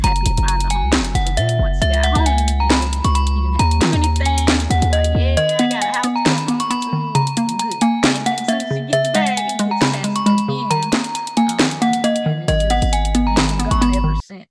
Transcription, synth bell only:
X:1
M:4/4
L:1/16
Q:1/4=135
K:C#dor
V:1 name="Synth bell"
a4 a2 g2 z2 f2 e2 z2 | e2 f2 g3 a b3 c' b4 | a4 a2 g2 z2 f2 d2 z2 | d2 f2 g3 a b3 c' b4 |
a4 a2 g2 z2 f2 e2 z2 | e2 f2 g3 a b3 c' b4 | a4 a2 g2 z2 f2 d2 z2 | d2 f2 g3 a b3 c' b4 |]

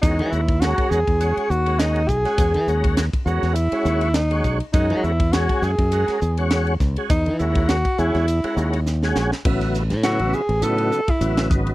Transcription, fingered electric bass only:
X:1
M:4/4
L:1/16
Q:"Swing 16ths" 1/4=102
K:Elyd
V:1 name="Fingered electric bass" clef=bass
E,, E, D,,3 z E,, E,,2 z D,,4 B,,, z | E,, E, D,,3 z E,, E,,2 z D,,4 B,,, z | F,, F, E,,3 z F,, F,,2 z E,,4 C,, z | E,, E, D,,3 z E,, E,,2 z D,,4 A,,, z |
[K:Alyd] A,,,3 A,,2 A,,, z A,,, A,,2 z2 A,,,2 G,,,2 |]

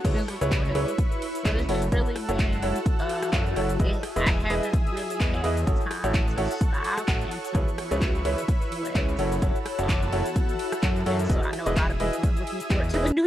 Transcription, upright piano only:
X:1
M:4/4
L:1/16
Q:"Swing 16ths" 1/4=128
K:F#dor
V:1 name="Upright piano"
[EGBc] z2 [EGBc]2 z [EGBc] z4 z [EGBc] z [EFAc] z | [EFAc] z2 [EFAc]2 z [EFAc] z4 z [EFAc] z [EFAc] z | [EGBd] z2 [EGBd]2 z [EGBd] z4 z [EGBd] z [EGBd] z | [EFAc] z2 [EFAc]2 z [EFAc] z4 z [EFAf]2 z2 |
[EGBc] z2 [EGBc]2 z [EGBc] z4 z [EGBc] z [EFAc] z | [EFAc] z2 [EFAc]2 z [EFAc] z4 z [EFAc] z [EFAc] z | [EGBd] z2 [EGBd]2 z [EGBd] z4 z [EGBd] z [EGBd] z |]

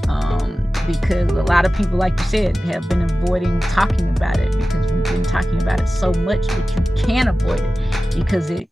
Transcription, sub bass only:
X:1
M:4/4
L:1/16
Q:"Swing 16ths" 1/4=167
K:Em
V:1 name="Sub bass" clef=bass
E,,,4- E,,, z D,,,6 G,,,4- | G,,,3 D,,,3 D,,,6 z4 | E,,,4- E,,, z D,,,6 G,,,4- | G,,,3 D,,,3 D,,,8 G,,,2 |
E,,,4- E,,, z D,,,6 G,,,4- | G,,,3 D,,,3 D,,,6 z4 |]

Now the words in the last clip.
um, because a lot of people, like you said, have been avoiding talking about it because we've been talking about it so much, but you can't avoid it because it,